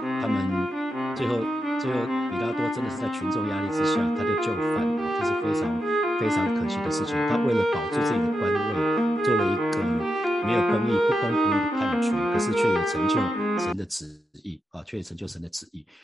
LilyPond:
\new Staff \with { instrumentName = "Viola" } { \time 4/4 \key c \minor \tempo 4 = 72 c16 c'16 f'16 d'16 c16 c'16 ees'16 d'16 c16 c'16 f'16 d'16 c16 c'16 ees'16 d'16 | \key ees \major ees16 bes16 aes'16 f'16 ees16 bes16 g'16 f'16 ees16 bes16 aes'16 f'16 d'16 bes16 g16 ees16 | d16 bes16 bes'16 g'16 d16 bes16 aes'16 g'16 ees16 bes16 aes'16 f'16 ees16 bes16 g'16 f'16 | f16 aes16 bes'16 g'16 ees'16 d'16 c'16 bes16 f16 aes16 bes'16 g'16 ees'16 c'16 aes16 f16 | }